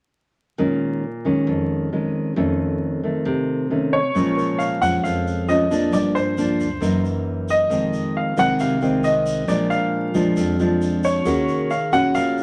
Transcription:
0.58 nylon-string guitar A#2 D#3 G#3 C#4
1.25 nylon-string guitar D#3 G#3 C#4
1.47 nylon-string guitar F2
1.93 nylon-string guitar D#3 G#3 C#4
2.36 nylon-string guitar F2 D#3 A3 C#4
3.03 nylon-string guitar D#3 A3
3.25 nylon-string guitar C3
3.70 nylon-string guitar D#3 A3 C#4
3.93 grand piano C#5
4.15 upright bass A#1, nylon-string guitar A#2 F3 G#3 C#4, shaker
4.37 tine electric piano A#4, shaker
4.59 grand piano F5, shaker
4.82 upright bass F2, nylon-string guitar F3 G#3 C#4, grand piano F#5, shaker
5.04 upright bass F2, nylon-string guitar F2, grand piano F5, shaker
5.27 shaker
5.48 nylon-string guitar F3 G#3 C#4, grand piano D#5, shaker
5.70 nylon-string guitar F3 A#3 D4, shaker
5.92 upright bass G1, nylon-string guitar G2, grand piano D5, shaker
6.15 grand piano C5, shaker
6.37 nylon-string guitar F3 A#3 D4, shaker
6.60 upright bass D2, shaker
6.80 upright bass F#1, nylon-string guitar F#2 E3 A#3 D#4, shaker
7.05 shaker
7.49 grand piano D#5, shaker
7.70 upright bass F1, nylon-string guitar F2 D#3 G#3 C4, shaker
7.93 shaker
8.17 grand piano F5
8.37 upright bass C2, nylon-string guitar D#3 G#3 C4, grand piano F#5, shaker
8.59 upright bass C2, nylon-string guitar C3, grand piano F5, shaker
8.82 nylon-string guitar D#3 G#3 C4, shaker
9.04 grand piano D#5, shaker
9.26 shaker
9.48 upright bass A#1, nylon-string guitar A#2 F3 G#3 D4, grand piano D5, shaker
9.70 grand piano F5, shaker
10.14 upright bass F2, nylon-string guitar F3 G#3 D4, shaker
10.37 upright bass F2, nylon-string guitar F2, shaker
10.59 nylon-string guitar F3 G#3 D4, shaker
10.81 shaker
11.04 grand piano C#5, shaker
11.25 upright bass D#2, nylon-string guitar D#3 A#3 C#4 F#4, tine electric piano G#4, shaker
11.48 shaker
11.70 grand piano F5, shaker
11.92 upright bass A#1, nylon-string guitar A#3 C#4 F#4, grand piano F#5, shaker
12.14 upright bass A#1, nylon-string guitar A#2, grand piano F5, shaker
12.38 shaker

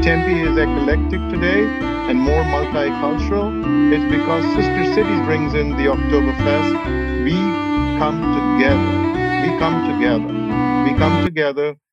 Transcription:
Already playing: vibraphone E4
0.00 upright bass D2, vibraphone F#4, cello F#4
0.21 vibraphone F#4
0.33 cello E4
0.43 upright bass A1, cello D4, vibraphone E4
0.57 cello B3
0.67 vibraphone D4
0.90 upright bass D2, cello A3
1.13 cello A3, vibraphone E4
1.35 upright bass D2, cello C4, vibraphone D4
1.81 upright bass A1, cello D4, vibraphone E4
2.04 vibraphone E4
2.16 cello E4
2.26 upright bass D2, vibraphone F#4, cello F#4
2.50 vibraphone F#4
2.63 cello D4
2.71 upright bass A1, cello C4, vibraphone E4
2.85 cello B3
2.95 vibraphone D4
3.17 upright bass D2, cello A3
3.41 cello A3, vibraphone E4
3.63 upright bass C2, cello C4, vibraphone D4
4.09 upright bass G2, cello D4, vibraphone E4
4.33 vibraphone E4
4.46 cello E4
4.54 upright bass C2, vibraphone F#4, cello F#4
4.79 vibraphone F#4
4.92 cello E4
5.00 upright bass G2, cello D4, vibraphone E4
5.17 cello B3
5.24 vibraphone D4
5.46 upright bass C2
5.50 cello A3
5.70 cello B3, vibraphone E4
5.93 upright bass C2, cello C4, vibraphone D4
6.39 upright bass G2, cello D4, vibraphone E4
6.62 vibraphone E4
6.75 cello E4
6.84 upright bass C2, cello C4, vibraphone F#4
7.08 vibraphone F#4
7.31 upright bass G2, cello D4, vibraphone E4
7.54 vibraphone D4
7.77 upright bass C2
7.99 cello A3, vibraphone E4
8.22 upright bass B1, cello B3, vibraphone D4
8.68 upright bass F#2, cello D4, vibraphone E4
8.91 vibraphone E4
9.04 cello E4
9.14 upright bass B1, vibraphone F#4, cello F#4
9.37 vibraphone F#4
9.48 cello E4
9.60 upright bass F#2, cello D4, vibraphone E4
9.72 cello B3
9.83 vibraphone D4
10.05 upright bass B1, cello A3
10.29 cello A3, vibraphone E4
10.50 upright bass B1, cello B3, vibraphone D4
10.97 upright bass F#2, cello D4, vibraphone E4
11.21 vibraphone E4

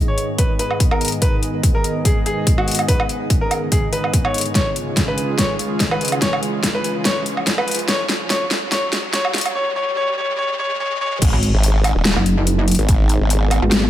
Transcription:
Already playing: supersaw synth G#2 D#3 B3 G#4 D#5, riser
0.08 grand piano C#5
0.18 closed hi-hat
0.38 grand piano B4, kick, closed hi-hat
0.59 grand piano B4, closed hi-hat
0.71 low woodblock
0.80 kick, closed hi-hat
0.91 grand piano A#4, low woodblock
1.01 closed hi-hat
1.05 closed hi-hat
1.08 closed hi-hat
1.12 closed hi-hat
1.22 grand piano B4, kick, closed hi-hat
1.43 closed hi-hat
1.63 kick, closed hi-hat
1.75 grand piano A#4
1.84 closed hi-hat
2.05 grand piano G#4, kick, closed hi-hat
2.26 grand piano G#4, closed hi-hat
2.47 kick, closed hi-hat
2.58 grand piano F#4, low woodblock
2.68 closed hi-hat
2.71 closed hi-hat
2.75 closed hi-hat
2.79 closed hi-hat, low woodblock
2.88 grand piano B4, kick, closed hi-hat
3.00 low woodblock
3.09 closed hi-hat
3.30 kick, closed hi-hat
3.41 grand piano A#4
3.51 closed hi-hat, low woodblock
3.72 grand piano G#4, kick, closed hi-hat
3.93 grand piano B4, closed hi-hat
4.04 low woodblock
4.14 kick, closed hi-hat
4.25 grand piano C#5, low woodblock
4.34 closed hi-hat
4.38 closed hi-hat
4.41 closed hi-hat
4.55 supersaw synth C#2 C#3 G#3 F4 G#4, grand piano C#5, kick, snare, closed hi-hat
4.76 closed hi-hat
4.97 kick, snare, closed hi-hat
5.08 grand piano B4
5.18 closed hi-hat
5.38 grand piano C#5, kick, snare, closed hi-hat
5.59 closed hi-hat
5.80 kick, snare, closed hi-hat
5.91 grand piano B4, low woodblock
6.01 closed hi-hat
6.05 closed hi-hat
6.08 closed hi-hat
6.12 low woodblock
6.22 grand piano C#5, kick, snare, closed hi-hat
6.33 low woodblock
6.43 closed hi-hat
6.63 kick, snare, closed hi-hat
6.75 grand piano B4
6.84 closed hi-hat
7.05 grand piano C#5, kick, snare, closed hi-hat
7.26 closed hi-hat
7.37 low woodblock
7.47 kick, snare, closed hi-hat
7.58 grand piano B4, low woodblock
7.68 closed hi-hat
7.71 closed hi-hat
7.75 closed hi-hat
7.79 closed hi-hat
7.88 grand piano C#5, kick, snare, closed hi-hat
8.09 snare, closed hi-hat
8.30 grand piano C#5, kick, snare, closed hi-hat
8.51 snare, closed hi-hat
8.72 grand piano C#5, kick, snare, closed hi-hat
8.93 snare, closed hi-hat
9.14 grand piano C#5, kick, snare, closed hi-hat
9.25 low woodblock
9.34 snare, closed hi-hat
9.38 closed hi-hat
9.41 closed hi-hat
9.46 closed hi-hat, low woodblock
9.55 grand piano C#5
9.76 grand piano C#5
9.97 grand piano C#5
10.18 grand piano C#5
10.39 grand piano C#5
10.59 grand piano C#5
10.80 grand piano C#5
11.01 grand piano C#5
11.22 wobble bass G#1, supersaw synth B3 D#4 G#4, kick, closed hi-hat, crash, sub drop
11.33 wobble bass G#1
11.43 closed hi-hat
11.54 wobble bass G#1
11.63 closed hi-hat
11.84 closed hi-hat, low woodblock
11.96 wobble bass D#1
12.05 snare, closed hi-hat
12.16 wobble bass F#1, low woodblock
12.26 closed hi-hat
12.47 closed hi-hat
12.68 closed hi-hat
12.71 closed hi-hat
12.75 closed hi-hat
12.79 wobble bass G#1
12.89 kick, closed hi-hat
13.09 closed hi-hat
13.21 wobble bass G#1
13.30 closed hi-hat
13.51 closed hi-hat, low woodblock
13.62 wobble bass G#1
13.72 snare, closed hi-hat

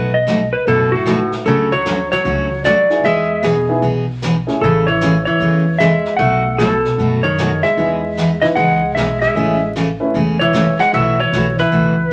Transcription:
Already playing: upright bass B1, steel-string acoustic guitar B2 F#3 A3 D#4 F#4, electric slide guitar B4
0.14 electric slide guitar D#5
0.27 steel-string acoustic guitar B2 F#3 A3 D#4 F#4, snare, hi-hat pedal
0.53 electric slide guitar B4
0.67 upright bass F#1, steel-string acoustic guitar B2 F#3 A3 D#4 F#4, hollow-body jazz guitar B2, electric slide guitar A4, brush sweep
0.92 hollow-body jazz guitar A2, electric slide guitar F#4
1.06 steel-string acoustic guitar B2 F#3 A3 D#4 F#4, upright piano A3 B3 D#4 F#4, snare, hi-hat pedal
1.32 snare
1.45 upright bass D2, hollow-body jazz guitar C#3, steel-string acoustic guitar D3 F#3 A3 C#4 F#4, electric slide guitar A4, brush sweep
1.72 hollow-body jazz guitar F#3, electric slide guitar C#5
1.86 steel-string acoustic guitar D3 F#3 A3 C#4 F#4, snare, hi-hat pedal
2.11 hollow-body jazz guitar F#3, electric slide guitar C#5, snare
2.25 upright bass C#2, steel-string acoustic guitar D3 F#3 A3 C#4 F#4, brush sweep
2.64 upright bass D2, steel-string acoustic guitar D3 F#3 A3 C#4 F#4, hollow-body jazz guitar F#3, electric slide guitar D5, snare, hi-hat pedal
2.90 upright piano B3 D#4 E4 G#4, snare
3.04 upright bass E2, steel-string acoustic guitar E3 B3 D#4 G#4, hollow-body jazz guitar G#3, electric slide guitar E5, brush sweep
3.43 hollow-body jazz guitar B2, steel-string acoustic guitar E3 B3 D#4 G#4, electric slide guitar G#4, snare, hi-hat pedal
3.69 upright piano B3 D#4 E4 G#4
3.82 upright bass B1, steel-string acoustic guitar E3 B3 D#4 G#4, brush sweep
4.22 steel-string acoustic guitar E3 B3 D#4 G#4, snare, hi-hat pedal
4.47 upright piano A3 C#4 E4 G#4, snare
4.61 upright bass A1, steel-string acoustic guitar C#3 E3 A3 C#4 G#4, hollow-body jazz guitar C#3, electric slide guitar A4, brush sweep
4.87 hollow-body jazz guitar E3, electric slide guitar C#5
5.01 steel-string acoustic guitar C#3 E3 A3 C#4 G#4, snare, hi-hat pedal
5.25 hollow-body jazz guitar E3, electric slide guitar C#5
5.40 upright bass E2, steel-string acoustic guitar C#3 E3 A3 C#4 G#4, brush sweep
5.78 steel-string acoustic guitar C#3 E3 A3 C#4 G#4, hollow-body jazz guitar G#3, electric slide guitar E5, snare, hi-hat pedal
6.05 snare
6.17 upright bass B1, steel-string acoustic guitar B2 F#3 D#4, hollow-body jazz guitar A3, electric slide guitar F#5, brush sweep
6.21 steel-string acoustic guitar A3 F#4
6.58 hollow-body jazz guitar B2, steel-string acoustic guitar B2 F#3 A3 D#4 F#4, electric slide guitar A4, snare, hi-hat pedal
6.85 snare
6.98 upright bass F#2, steel-string acoustic guitar B2 F#3 A3 D#4 F#4, brush sweep
7.23 hollow-body jazz guitar D#3, electric slide guitar C#5
7.38 steel-string acoustic guitar B2 F#3 A3 D#4 F#4, snare, hi-hat pedal
7.63 hollow-body jazz guitar G#3, electric slide guitar E5, snare
7.77 upright bass E2, steel-string acoustic guitar E3 B3 D#4 G#4, upright piano B3 D#4 E4 G#4, brush sweep
8.17 steel-string acoustic guitar E3 B3 D#4 G#4, snare, hi-hat pedal
8.41 hollow-body jazz guitar E3, upright piano B3 D#4 E4 B4, electric slide guitar D#5, snare
8.55 upright bass C#2, steel-string acoustic guitar E3 B3 D#4 G#4, hollow-body jazz guitar G#3, electric slide guitar F#5, brush sweep
8.95 upright bass B1, steel-string acoustic guitar E3 B3 D#4 G#4, hollow-body jazz guitar G#3, electric slide guitar E5, snare, hi-hat pedal
9.22 hollow-body jazz guitar G#3, electric slide guitar E5, snare
9.35 upright bass A1, steel-string acoustic guitar C#3 E3 A3 C#4 G#4, upright piano A3 C#4 E4 G#4, brush sweep
9.76 steel-string acoustic guitar C#3 E3 A3 C#4 G#4, snare, hi-hat pedal
10.00 upright piano A3 C#4 E4 B4
10.14 upright bass E1, steel-string acoustic guitar C#3 E3 A3 C#4 G#4, brush sweep
10.39 hollow-body jazz guitar E3, electric slide guitar C#5
10.53 steel-string acoustic guitar C#3 E3 A3 C#4 G#4, snare, hi-hat pedal
10.79 hollow-body jazz guitar G#3, electric slide guitar F#5, snare
10.93 upright bass B1, steel-string acoustic guitar B2 E3 A3 E4 F#4, hollow-body jazz guitar F#3, upright piano B3 E4 F#4 A4, electric slide guitar E5, brush sweep
11.19 hollow-body jazz guitar E3, electric slide guitar C#5
11.32 upright bass B1, steel-string acoustic guitar B2 E3 A3 E4 F#4, snare, hi-hat pedal
11.58 hollow-body jazz guitar E3, electric slide guitar B4, snare
11.72 upright bass C#2, steel-string acoustic guitar B2 E3 A3 E4 F#4, brush sweep

